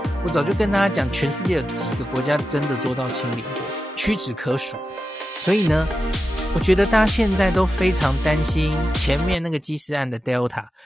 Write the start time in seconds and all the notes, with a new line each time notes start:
Already playing: riser
0.05 A#3 D4 F4 A#4 D5, kick, snare, closed hi-hat, shaker
0.16 closed hi-hat
0.27 A#2 F3 A#3 D4 F4 A#4 F5, open hi-hat, shaker
0.40 closed hi-hat, shaker
0.51 A#3 D4 F4 A#4 D5, kick, snare, closed hi-hat, shaker
0.63 A#2 F3 A#3 D4 A#4, closed hi-hat
0.75 A#3 D4 F4 A#4 D5, open hi-hat, shaker
0.87 A#3 D4 F4 A#4 D5, closed hi-hat, shaker
0.98 A#3 D4 F4 A#4 D5, kick, snare, closed hi-hat, shaker
1.09 A#2 F3 A#3 D4 A#4, closed hi-hat
1.22 A#3 D4 F4 A#4 F5, open hi-hat, shaker
1.33 closed hi-hat, shaker
1.45 A#2 F3 A#3 D4 F4 A#4 F5, kick, snare, closed hi-hat, shaker
1.57 closed hi-hat, shaker
1.69 A#3 D4 F4 A#4 F5, open hi-hat, shaker
1.80 F3 A#3 D4 F4 A#4 C5 G5, shaker
1.92 C4 D#4 G4 C5 D#5, kick, snare, closed hi-hat, shaker
2.04 closed hi-hat
2.15 C3 G3 C4 D#4 G4 C5 F5, snare, open hi-hat, shaker
2.27 closed hi-hat, shaker
2.39 C4 D#4 G4 C5 D#5, kick, snare, closed hi-hat, shaker
2.50 C3 G3 C4 D#4 C5, closed hi-hat
2.62 C4 D#4 G4 C5 D#5, snare, open hi-hat, shaker
2.74 C4 D#4 G4 C5 D#5, closed hi-hat, shaker
2.86 C4 D#4 G4 C5 D#5, kick, snare, closed hi-hat, shaker
2.98 closed hi-hat
3.09 C3 G3 C4 D#4 G4 C5 F5, snare, open hi-hat, shaker
3.21 closed hi-hat, shaker
3.33 C4 D#4 G4 C5 D#5, kick, snare, closed hi-hat, shaker
3.44 C3 G3 C4 D#4 C5, closed hi-hat, shaker
3.56 C4 D#4 G4 C5 D#5, snare, open hi-hat, shaker
3.68 C4 D#4 G4 C5 D#5, shaker
4.02 C3 G3 C4 D4 C5
4.50 C3 G3 C4 D4 C5
4.73 C3 G3 C4 D4 C5, reverse cymbal
4.96 C3 G3 C4 D4 C5
5.20 C3 G3 C4 D4 C5, snare
5.36 snare
5.43 C3 G3 C4 D4 C5
5.51 snare
5.67 D#1 A#3 D#4 G4 A#4 D#5, kick, closed hi-hat, crash, impact, shaker
5.79 closed hi-hat
5.91 D#1 A#3 D#4 G4 A#4 F5, cross-stick, open hi-hat, shaker
6.02 closed hi-hat, shaker
6.14 D#1 A#3 D#4 G4 A#4 D#5, kick, clap, closed hi-hat, shaker
6.26 closed hi-hat
6.37 D#1 A#3 D#4 G4 A#4 D#5, clap, open hi-hat, shaker
6.49 D#1 A#3 D#4 G4 A#4 D#5, closed hi-hat, shaker
6.61 D#1 A#3 D#4 G4 A#4 D#5, kick, closed hi-hat, shaker
6.73 closed hi-hat
6.84 D#1 A#3 D#4 G4 A#4 F5, open hi-hat, shaker
6.96 closed hi-hat, shaker
7.08 D#1 A#3 D#4 G4 A#4 F5, kick, clap, closed hi-hat, shaker
7.20 closed hi-hat, shaker
7.31 D#2 A#3 D#4 G4 A#4 F5, open hi-hat, shaker
7.43 D#1 A#3 D#4 G4 A#4 G5, shaker
7.54 A#1 A#3 D4 F4 A#4 D5, kick, closed hi-hat, shaker
7.66 closed hi-hat
7.78 A#1 A#3 D4 F4 A#4 F5, cross-stick, open hi-hat, shaker
7.90 closed hi-hat, shaker
8.01 A#1 A#3 D4 F4 A#4 D5, kick, clap, closed hi-hat, shaker
8.13 closed hi-hat
8.25 A#1 A#3 D4 F4 A#4 D5, open hi-hat, shaker
8.37 A#1 A#3 D4 F4 A#4 D5, closed hi-hat, shaker
8.48 A#1 A#3 D4 F4 A#4 D5, kick, closed hi-hat, shaker
8.60 closed hi-hat
8.72 A#1 A#3 D4 F4 A#4 F5, open hi-hat, shaker
8.84 closed hi-hat, shaker
8.95 A#1 A#3 D4 F4 A#4 F5, kick, clap, closed hi-hat, shaker
9.07 closed hi-hat, shaker
9.19 A#1 A#3 D4 F4 A#4 F5, open hi-hat, shaker
9.30 A#1 A#3 D4 F4 A#4 G5, shaker